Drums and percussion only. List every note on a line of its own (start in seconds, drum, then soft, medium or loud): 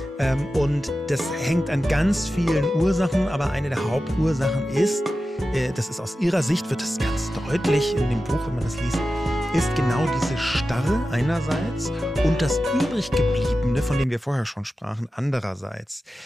0.22 kick medium
0.22 shaker soft
0.38 shaker soft
0.54 kick medium
0.54 shaker medium
0.86 shaker soft
1.19 cross-stick medium
1.19 shaker medium
1.51 shaker soft
1.83 kick loud
1.83 shaker medium
2.16 shaker soft
2.48 cross-stick medium
2.48 shaker medium
2.80 kick medium
2.80 shaker soft
2.95 shaker soft
3.12 kick medium
3.12 shaker medium
3.44 kick medium
3.44 shaker soft
3.76 cross-stick medium
3.76 shaker medium
4.09 kick medium
4.09 shaker soft
4.41 shaker medium
4.73 shaker soft
4.90 shaker medium
5.06 cross-stick loud
5.06 shaker medium
5.39 kick medium
5.39 shaker medium
5.54 cross-stick soft
5.54 shaker soft
7.00 kick loud
7.00 crash medium
7.00 shaker medium
7.32 shaker soft
7.49 shaker soft
7.64 snare loud
7.64 shaker medium
7.97 kick medium
7.97 shaker medium
8.13 snare soft
8.29 kick medium
8.29 shaker medium
8.61 kick medium
8.61 shaker soft
8.77 shaker soft
8.93 snare medium
8.93 shaker medium
9.26 kick medium
9.26 shaker soft
9.41 shaker soft
9.58 kick loud
9.58 shaker medium
9.90 shaker soft
10.07 shaker medium
10.22 snare loud
10.22 shaker medium
10.55 kick medium
10.55 shaker medium
10.71 snare soft
10.86 kick loud
10.86 shaker medium
11.19 shaker soft
11.35 shaker soft
11.51 snare loud
11.51 shaker medium
11.84 shaker soft
11.99 shaker soft
12.15 kick loud
12.15 shaker medium
12.48 shaker soft
12.64 shaker medium
12.80 snare loud
12.80 shaker medium
13.13 kick medium
13.13 shaker medium
13.28 snare soft
13.44 kick medium
13.44 shaker medium
13.76 kick medium
13.76 shaker soft
13.93 shaker medium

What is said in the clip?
Ähm, und das hängt an ganz vielen Ursachen, aber eine der Hauptursachen ist, äh, das ist aus ihrer Sicht, wird das ganz deutlich in dem Buch, wenn man das liest, ist genau diese Starre einerseits und das übriggebliebene, von dem wir vorher schon sprachen, andererseits.